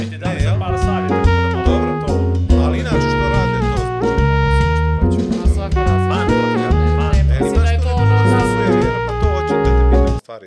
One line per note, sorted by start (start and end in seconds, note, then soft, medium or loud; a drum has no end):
0.25 floor tom loud
0.39 0.54 G#2 medium
0.39 ride medium
0.54 0.67 F#2 soft
0.68 0.81 D#2 medium
0.68 1.07 F#4 medium
0.81 1.23 F#2 medium
0.81 hi-hat pedal medium
0.81 ride medium
1.08 1.22 G#3 medium
1.08 1.22 C#4 medium
1.08 1.23 F#4 medium
1.08 1.24 G#4 medium
1.08 1.23 A#4 medium
1.08 ride soft
1.24 1.64 F2 medium
1.24 1.56 A#4 medium
1.24 hi-hat pedal medium
1.24 ride medium
1.51 1.71 F#4 medium
1.51 ride soft
1.65 2.06 D#2 medium
1.65 1.90 B3 medium
1.65 1.90 F4 medium
1.65 2.09 G#4 medium
1.65 1.91 A#4 medium
1.65 1.91 C#5 medium
1.65 ride medium
2.07 2.48 F2 medium
2.07 2.32 G#3 medium
2.07 2.32 C#4 soft
2.07 2.33 F#4 medium
2.07 2.33 A#4 medium
2.07 hi-hat pedal medium
2.07 ride medium
2.35 ride soft
2.49 2.90 D#2 medium
2.49 2.74 B3 medium
2.49 2.74 F4 medium
2.49 2.75 A#4 soft
2.49 2.75 C#5 medium
2.49 hi-hat pedal medium
2.49 ride medium
2.77 snare soft
2.91 3.32 C#2 medium
2.91 3.55 A#2 soft
2.91 3.55 D#4 medium
2.91 3.56 G#4 soft
2.91 3.56 A#4 medium
2.91 3.63 A#4 loud
2.91 snare soft
2.91 ride medium
3.19 kick soft
3.34 3.74 B1 medium
3.34 hi-hat pedal medium
3.34 ride medium
3.61 3.79 G#4 medium
3.61 snare soft
3.61 ride soft
3.75 4.16 A#1 medium
3.75 4.03 F#4 medium
3.75 hi-hat pedal medium
3.75 ride medium
4.01 4.16 G#3 medium
4.01 4.16 C#4 medium
4.01 4.16 F#4 soft
4.01 5.29 A#4 medium
4.01 4.17 A#4 medium
4.01 snare soft
4.01 ride soft
4.17 4.59 C#2 medium
4.17 ride medium
4.46 kick medium
4.60 5.01 D#2 medium
4.60 hi-hat pedal medium
4.60 ride medium
5.01 5.27 F2 medium
5.01 5.66 F#3 medium
5.01 5.66 B3 soft
5.01 5.66 F4 soft
5.01 5.67 G#4 medium
5.17 snare medium
5.28 muted upright bass stroke soft
5.28 snare medium
5.45 5.86 D#2 medium
5.45 kick medium
5.45 crash medium
5.71 kick medium
5.71 ride medium
5.76 6.17 F#4 medium
5.86 6.27 F#2 medium
5.86 hi-hat pedal medium
6.14 6.30 G#4 medium
6.14 snare soft
6.14 ride soft
6.27 6.92 A#2 medium
6.27 6.69 A#2 medium
6.27 6.92 D#4 medium
6.27 6.93 G#4 medium
6.27 6.57 A#4 loud
6.27 6.93 B4 medium
6.27 hi-hat pedal medium
6.27 ride medium
6.56 6.74 F#4 medium
6.56 snare soft
6.70 7.11 D#2 medium
6.70 7.14 G#4 medium
6.70 ride medium
6.85 snare soft
6.99 snare soft
7.13 7.38 C#2 medium
7.13 hi-hat pedal medium
7.13 ride medium
7.40 7.53 G#3 medium
7.40 7.54 C#4 medium
7.40 7.54 F#4 medium
7.40 7.54 A#4 medium
7.40 muted upright bass stroke soft
7.55 7.96 D#2 medium
7.55 ride medium
7.82 ride soft
7.97 8.38 G#1 medium
7.97 8.72 A#4 loud
7.97 ride soft
8.24 8.64 F#3 medium
8.24 8.64 B3 medium
8.24 8.65 F4 medium
8.24 8.65 G#4 medium
8.39 8.80 A1 medium
8.39 hi-hat pedal medium
8.39 ride medium
8.65 8.79 F#3 medium
8.65 8.80 B3 medium
8.65 8.80 F4 medium
8.65 8.80 G#4 medium
8.65 ride soft
8.70 8.84 G#4 medium
8.81 9.22 A#1 medium
8.81 9.10 A#4 medium
8.81 hi-hat pedal soft
8.81 ride medium
9.09 10.19 G#4 medium
9.09 ride soft
9.22 9.64 D#2 medium
9.22 ride medium
9.49 9.89 G#3 medium
9.49 9.90 C#4 medium
9.49 9.90 F#4 medium
9.49 9.90 A#4 medium
9.64 10.06 B1 medium
9.64 ride medium
9.92 10.06 G#3 medium
9.92 10.06 C#4 medium
9.92 10.06 F#4 medium
9.92 10.07 C#5 medium
9.92 snare soft
10.07 10.19 A#1 medium
10.07 hi-hat pedal medium
10.07 ride medium